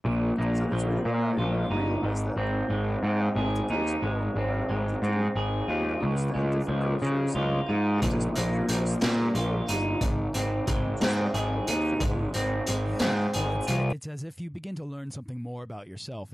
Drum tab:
HH |------|------|------|------|
SD |------|------|------|------|
BD |------|------|------|------|

HH |xxxxxx|xxxxxx|xxxxxx|
SD |---o--|---o--|---o--|
BD |o-----|o-o---|o-----|